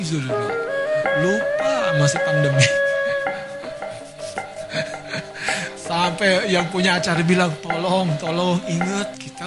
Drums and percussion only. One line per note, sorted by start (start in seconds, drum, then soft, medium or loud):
0.29 bombo low loud
0.29 cowbell medium
0.29 djembe slap medium
0.29 djembe tone medium
0.29 low conga medium
0.29 djembe bass medium
0.48 bombo rim medium
0.48 high conga medium
0.67 cowbell soft
0.67 djembe slap soft
0.85 bombo rim soft
0.85 djembe slap medium
0.85 high conga soft
1.04 bombo rim loud
1.04 cowbell soft
1.04 djembe tone medium
1.04 high conga medium
1.23 high conga soft
1.41 bombo rim soft
1.41 bombo low medium
1.41 cowbell soft
1.41 djembe slap medium
1.41 low conga medium
1.41 djembe bass medium
1.59 bombo rim medium
1.59 cowbell soft
1.59 high conga medium
1.78 djembe tone medium
1.97 cowbell soft
1.97 djembe slap medium
2.16 bombo rim medium
2.16 high conga medium
2.34 cowbell soft
2.34 djembe slap soft
2.52 bombo low medium
2.52 cowbell medium
2.52 djembe slap medium
2.52 djembe tone medium
2.52 low conga medium
2.52 djembe bass medium
2.70 high conga medium
2.90 cowbell soft
2.90 djembe slap soft
3.09 bombo rim soft
3.09 djembe slap medium
3.09 high conga soft
3.26 bombo rim medium
3.26 djembe tone medium
3.26 high conga medium
3.45 high conga soft
3.63 bombo rim soft
3.63 bombo low medium
3.63 cowbell soft
3.63 djembe slap medium
3.63 low conga medium
3.63 djembe bass medium
3.81 bombo rim medium
3.81 cowbell soft
3.81 high conga medium
4.01 djembe tone medium
4.19 cowbell soft
4.19 djembe slap medium
4.36 bombo rim medium
4.36 djembe slap soft
4.36 high conga medium
4.56 cowbell soft
4.56 djembe slap soft
4.74 bombo low medium
4.74 cowbell medium
4.74 djembe slap medium
4.74 djembe tone medium
4.74 low conga medium
4.74 djembe bass medium
4.92 bombo rim medium
4.92 high conga soft
5.12 cowbell soft
5.12 djembe slap soft
5.29 bombo rim soft
5.29 djembe slap soft
5.29 high conga soft
5.48 bombo rim medium
5.48 cowbell soft
5.48 high conga medium
5.48 djembe tone medium
5.85 bombo rim soft
5.85 bombo low medium
5.85 cowbell soft
5.85 djembe slap medium
5.85 low conga medium
5.85 djembe bass medium
6.04 bombo rim medium
6.04 cowbell soft
6.04 high conga medium
6.23 djembe tone medium
6.42 cowbell soft
6.42 djembe slap medium
6.59 bombo rim medium
6.59 djembe slap soft
6.59 high conga medium
6.78 cowbell soft
6.78 djembe slap soft
6.96 bombo low loud
6.96 cowbell medium
6.96 djembe slap medium
6.96 djembe tone medium
6.96 low conga medium
6.96 djembe bass medium
7.15 bombo rim medium
7.15 djembe slap soft
7.15 high conga medium
7.34 cowbell soft
7.34 djembe slap soft
7.34 high conga soft
7.53 bombo rim soft
7.53 djembe slap medium
7.70 bombo rim medium
7.70 cowbell soft
7.70 high conga medium
7.89 bombo rim soft
8.08 bombo low medium
8.08 cowbell soft
8.08 djembe slap medium
8.08 low conga medium
8.08 djembe bass medium
8.27 bombo rim medium
8.27 cowbell soft
8.27 high conga medium
8.27 djembe bass soft
8.44 bombo rim soft
8.44 djembe bass soft
8.63 cowbell soft
8.63 djembe bass soft
8.63 low conga soft
8.81 bombo rim medium
8.81 djembe slap medium
8.81 high conga soft
9.01 cowbell soft
9.01 djembe slap medium
9.01 high conga medium